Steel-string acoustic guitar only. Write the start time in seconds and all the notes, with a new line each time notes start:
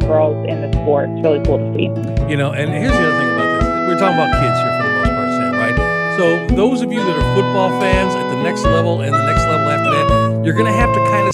Already playing: E3 E4
0.01 A2 G4
0.50 E4
0.75 E3
1.24 C#4
1.46 A2
1.96 E4
2.20 C#3
2.66 D3
2.91 E3 B3 G#4
3.38 G#4
3.61 B3
4.11 D4
4.34 B2
4.83 G#4
5.05 B3
5.77 E3 G#4
6.26 G#4
6.49 B3
6.99 D4
7.21 B2
7.69 F#4
7.80 G#4
7.92 F#3
8.41 G#3
8.65 A2 G4
9.15 E4
9.36 E3
9.85 C#4
10.09 A2
10.58 E4
10.83 C#3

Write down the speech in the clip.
girls in the sport. It's really cool to see. You know, and here's the other thing about this. We're talking about kids here for the most part, Sam, right? So those of you that are football fans at the next level and the next level after that, you're going to have to kind of